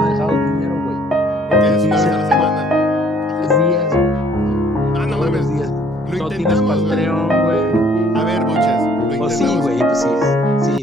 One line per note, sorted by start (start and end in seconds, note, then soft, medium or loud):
0.00 1.49 F#2 soft
0.00 1.09 C#3 soft
0.00 1.48 G#3 soft
0.00 0.27 C#5 soft
0.00 1.54 G#5 medium
0.00 0.28 A#5 medium
0.29 1.49 C#4 soft
0.29 1.14 C#5 medium
1.11 1.50 D#5 medium
1.51 3.89 G#2 soft
1.51 2.68 C5 soft
1.51 1.93 D#5 medium
1.91 3.48 D#3 soft
1.91 2.33 F#5 medium
2.31 3.89 C4 soft
2.31 2.73 G#5 medium
2.71 3.89 D#4 soft
2.71 3.54 D#5 medium
3.50 3.93 C5 medium
3.92 6.42 C#2 soft
3.92 6.01 F4 soft
3.92 6.00 C#5 medium
4.33 6.00 G#2 soft
4.75 6.42 C#3 soft
5.18 6.43 F3 soft
6.45 7.70 G#2 soft
6.45 7.33 C5 soft
6.68 7.70 D#3 soft
6.90 7.30 C4 soft
7.11 7.72 D#4 soft
7.30 7.72 C4 soft
7.30 8.53 D#5 medium
7.53 7.73 G#4 soft
7.73 8.95 A2 soft
7.94 8.95 F3 soft
8.15 8.56 A3 soft
8.37 8.97 C4 soft
8.56 8.98 A3 soft
8.56 9.85 F5 medium
8.78 8.98 D#4 soft
8.98 10.18 A#2 soft
9.20 10.19 F3 soft
9.41 9.80 C#4 soft
9.60 10.20 F4 soft
9.80 10.21 C#4 soft
9.80 10.23 D#5 medium
10.01 10.21 A#4 soft
10.21 10.78 C#3 soft
10.21 10.78 C#5 medium
10.43 10.78 G#3 soft
10.62 10.78 F4 soft